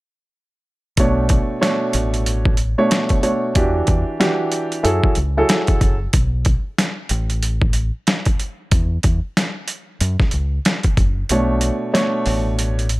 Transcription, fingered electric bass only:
0.98 1.37 B1 loud
1.95 2.74 A1 loud
3.56 3.81 E2 loud
3.88 4.03 E2 medium
4.85 5.00 F#2 loud
5.04 muted fingered electric bass stroke soft
5.17 5.42 C#2 medium
5.81 6.06 F#1 medium
6.14 6.53 B1 loud
7.11 7.90 A1 loud
8.72 8.97 E2 loud
9.04 9.19 E2 medium
10.01 10.16 F#2 loud
10.20 muted fingered electric bass stroke soft
10.34 10.58 C#2 medium
10.97 11.22 F#1 medium
11.30 11.70 B1 loud
12.27 13.00 A1 loud

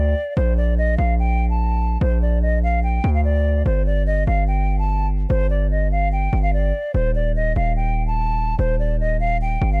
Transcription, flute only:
0.00 0.34 D5 medium
0.37 0.54 C5 loud
0.57 0.74 D5 medium
0.78 0.95 D#5 medium
0.98 1.15 F5 medium
1.19 1.48 G5 medium
1.50 1.98 A5 medium
2.02 2.18 C5 loud
2.22 2.39 D5 medium
2.42 2.59 D#5 medium
2.63 2.80 F5 medium
2.83 3.12 G5 medium
3.14 3.23 F5 medium
3.24 3.63 D5 medium
3.66 3.83 C5 loud
3.86 4.03 D5 medium
4.07 4.24 D#5 medium
4.27 4.44 F5 medium
4.48 4.77 G5 medium
4.79 5.07 A5 medium
5.30 5.47 C5 loud
5.50 5.67 D5 medium
5.71 5.88 D#5 medium
5.92 6.09 F5 medium
6.12 6.41 G5 medium
6.42 6.51 F5 medium
6.53 6.92 D5 medium
6.94 7.11 C5 loud
7.15 7.32 D5 medium
7.36 7.53 D#5 medium
7.56 7.73 F5 medium
7.76 8.05 G5 medium
8.07 8.56 A5 medium
8.59 8.76 C5 loud
8.79 8.96 D5 medium
9.00 9.17 D#5 medium
9.20 9.37 F5 medium
9.42 9.70 G5 medium
9.73 9.80 F5 medium

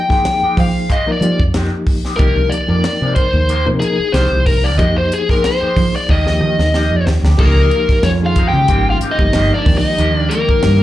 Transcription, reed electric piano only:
0.08 0.92 F3 medium
0.08 0.93 A#3 medium
0.08 0.93 D#4 medium
0.08 0.93 G#4 medium
1.06 1.19 F3 medium
1.06 1.20 A#3 medium
1.06 1.20 D#4 medium
1.06 1.20 A#4 medium
1.21 1.37 F3 medium
1.21 1.37 A#3 medium
1.21 1.38 D#4 medium
1.21 1.38 G4 medium
1.40 1.47 D#4 soft
1.40 1.47 G#4 soft
1.53 2.11 F3 medium
1.53 2.11 A#3 medium
1.53 2.12 D#4 medium
1.53 2.12 G4 medium
2.17 2.61 F3 medium
2.17 2.62 A#3 medium
2.17 2.62 D#4 medium
2.17 2.62 G4 medium
2.67 3.52 F3 medium
2.67 3.52 A#3 medium
2.67 3.53 D#4 medium
2.67 3.53 A#4 medium
3.65 3.79 F3 medium
3.65 3.79 A#3 medium
3.65 3.79 D#4 medium
3.65 3.80 A#4 medium
3.80 3.96 F3 medium
3.80 3.97 A#3 medium
3.80 3.97 D#4 medium
3.80 3.97 A#4 medium
3.98 4.06 D#4 soft
3.98 4.06 G4 soft
4.13 4.71 F3 medium
4.13 4.71 A#3 medium
4.13 4.71 D#4 medium
4.13 4.72 G4 medium
4.78 5.22 F3 medium
4.78 5.22 A#3 medium
4.78 5.22 D#4 medium
4.78 5.22 G4 medium
5.28 6.09 F3 medium
5.28 6.09 A#3 medium
5.28 6.09 D#4 medium
5.28 6.10 G#4 medium
6.25 6.38 F3 medium
6.25 6.39 A#3 medium
6.25 6.39 D#4 medium
6.25 6.40 G4 medium
6.39 6.56 F3 medium
6.39 6.56 A#3 medium
6.39 6.56 D#4 medium
6.39 6.57 G4 medium
6.58 6.66 D#4 soft
6.58 6.66 A#4 soft
6.72 7.30 F3 medium
6.72 7.31 A#3 medium
6.72 7.31 D#4 medium
6.72 7.31 G4 medium
7.37 8.10 F3 medium
7.37 8.10 A#3 medium
7.37 8.10 D#4 medium
7.37 8.10 G4 loud
8.21 8.34 F3 medium
8.21 8.34 A#3 medium
8.21 8.35 D#4 medium
8.21 8.35 G#4 medium
8.36 8.45 D#4 soft
8.36 8.46 G4 soft
8.69 8.98 F3 medium
8.69 8.98 A#3 medium
8.69 8.98 D#4 medium
8.69 8.98 G4 medium
9.00 9.09 D#4 soft
9.00 9.10 G#4 soft
9.17 9.65 F3 medium
9.17 9.65 A#3 medium
9.17 9.66 D#4 medium
9.17 9.66 G4 medium
9.66 10.65 F3 medium
9.66 10.66 A#3 medium
9.66 10.66 D#4 medium
9.66 10.66 G4 medium

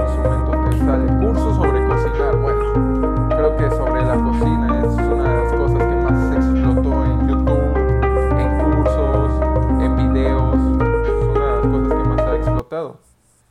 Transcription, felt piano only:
0.00 1.93 D4 medium
0.00 0.25 D#4 medium
0.00 1.64 G4 medium
0.00 1.94 C5 medium
0.00 0.23 D#5 medium
0.25 0.51 D#4 medium
0.53 0.69 D#4 medium
0.80 1.07 C4 medium
1.08 1.34 C4 medium
1.37 1.63 D#4 medium
1.64 1.90 G4 medium
1.91 2.18 A#4 medium
2.19 2.46 G#4 medium
2.47 2.63 G#4 medium
2.75 2.91 C4 medium
3.03 3.29 D#4 medium
3.31 3.57 D#5 medium
3.59 3.85 D#4 medium
3.87 4.02 D#4 medium
4.14 4.40 A#3 medium
4.43 4.69 A#3 medium
4.70 4.96 D4 medium
4.98 5.24 F4 medium
5.25 5.51 A#4 medium
5.52 5.78 F4 medium
5.80 5.96 F4 medium
6.09 6.24 C4 medium
6.36 6.62 C4 medium
6.64 6.90 C4 medium
6.91 7.18 D#4 medium
7.20 7.35 C4 medium
7.47 7.73 C5 medium
7.75 8.01 G4 medium
8.03 8.18 G4 medium
8.31 8.46 D4 medium
8.59 8.85 D#4 medium
8.86 9.12 D#5 medium
9.14 9.40 D#4 medium
9.42 9.57 D#4 medium
9.69 9.96 C4 medium
9.98 10.24 C4 medium
10.26 10.52 D#4 medium
10.53 10.69 C4 medium
10.80 11.07 A#4 medium
11.08 11.34 G#4 medium
11.35 11.51 G#4 medium
11.63 11.79 C4 medium
11.91 12.18 D#4 medium
12.18 12.45 D#5 medium
12.47 12.60 D#4 medium

